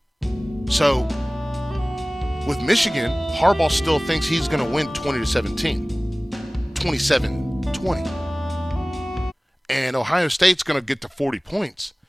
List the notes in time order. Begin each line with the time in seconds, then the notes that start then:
0.21 G1 D3 G3 A3 B3, kick, closed hi-hat
0.25 F#4
0.67 D4, kick, closed hi-hat
0.91 B1 E4, kick, snare
1.10 D4, snare, clap, closed hi-hat
1.54 closed hi-hat
1.71 G4
1.75 F#4, kick
1.98 D2, closed hi-hat
2.21 D2, kick
2.41 closed hi-hat
2.66 E4
2.84 snare, clap, closed hi-hat
3.07 E2, kick
3.28 D#2, closed hi-hat
3.52 G4
3.69 D2 D3 F3 A3 C4 G4, kick, closed hi-hat
3.74 E4
3.80 F4
4.15 D3, kick, closed hi-hat
4.39 D3 F4, kick, snare, closed hi-hat
4.58 D4, snare, clap, closed hi-hat
5.03 D2, closed hi-hat
5.23 D2, kick
5.27 closed hi-hat
5.43 G1 G3 A3 B3 D4, closed hi-hat
5.47 F4
5.69 A1, kick
5.89 A1, closed hi-hat
6.12 closed hi-hat
6.32 snare, clap, closed hi-hat
6.55 kick
6.76 C#2, snare, closed hi-hat
7.00 closed hi-hat
7.17 C2 D3 G3 B3 C4, kick, closed hi-hat
7.21 E4
7.63 D4, kick, closed hi-hat
7.86 E2 E4, kick, snare, closed hi-hat
8.05 D4, snare, clap, closed hi-hat
8.50 closed hi-hat
8.71 kick
8.76 F#4
8.93 G1, closed hi-hat
9.17 G1, kick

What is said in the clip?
So with Michigan, Harbaugh still thinks he's going to win 20 to 17, 27 20. And Ohio State's going to get to 40 points.